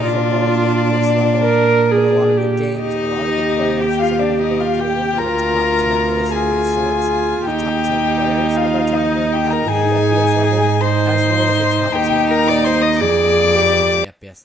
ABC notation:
X:1
M:6/8
L:1/16
Q:3/8=53
K:Eb
V:1 name="Violin"
d8- d2 z2 | e4- e g f d e f g2 | b6 a6 | g6 f2 e2 g b |
a6 c'6 | g2 b d' c' e' d'6 |]
V:2 name="Violin"
D8- D2 z2 | E4- E G F D E F G2 | B6 A6 | G6 F2 E2 G B |
A6 c6 | G2 B d c e d6 |]
V:3 name="Viola"
F6 B2 A2 G2 | G12 | F6 F6 | E12 |
E6 E6 | E6 A3 G3 |]
V:4 name="Cello" clef=bass
B,,8- B,,3 z | E,,12 | D,,12 | E,,12 |
A,,12 | E,,6 F,,6 |]